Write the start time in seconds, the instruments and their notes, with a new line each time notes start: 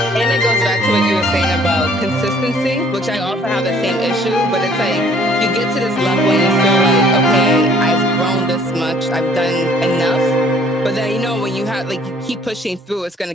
Already playing: cello A#2
0.00 viola A#4, violin G5
0.09 viola G4
0.19 viola A#4, violin A#5 A#6
0.30 viola G4
0.40 viola A#4, violin C6 C7
0.50 viola G4
0.60 viola A#4, violin A#5 A#6
0.71 viola G4
0.80 cello G#2, viola D#4, violin C5 C6
1.02 violin D#5 D#6
1.21 cello F2, viola D4, violin F5 F6
1.43 viola C4, violin G5 G6
1.64 cello G2, viola B3, violin F5 F6
1.87 violin D5 D6
2.09 cello C3, viola C4, violin D5 D6
2.55 viola C4, violin C5 C6
2.78 viola D#4
3.01 viola F4
3.23 viola G4
3.46 cello C3, viola A#3, violin C4 C5
3.67 violin E4 E5
3.88 violin F4 F5
4.09 violin G4 G5
4.30 violin G#4 G#5
4.51 violin G4 G5
4.71 viola G#3, violin F4 F5
4.92 violin D#4 D#5
5.13 viola G#3, violin F4 F5
5.96 cello C3, viola G3, violin C4 C5
6.16 violin D#4 D#5
6.38 violin F4 F5
6.59 violin G4 G5
6.80 violin G#4 G#5
7.01 violin G4 G5
7.23 viola G#3, violin F4 F5
7.45 violin D#4 D#5
7.68 viola G#3, violin F4 F5
8.65 cello C3, viola D#3, violin C4 C5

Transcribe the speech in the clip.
And it goes back to what you were saying about consistency, which I mm-hmm. also have the same issue, but it's like you get to this level and you feel like, okay, I've grown this much, I've done enough. But then, you know, when you have like you keep pushing through, it's going to